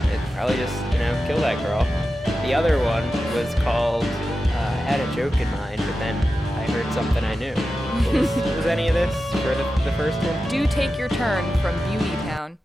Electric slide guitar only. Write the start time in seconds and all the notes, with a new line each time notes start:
0.50 B4
0.92 D5
1.59 E5
1.83 D5
2.26 E5
2.69 D5
3.17 C#5
3.36 D5
4.23 B4
7.58 B4
8.03 C#5
8.69 E5
8.90 C#5
9.14 C#5
9.37 C#5
9.59 C#5
9.80 E5
10.46 D5
11.37 D5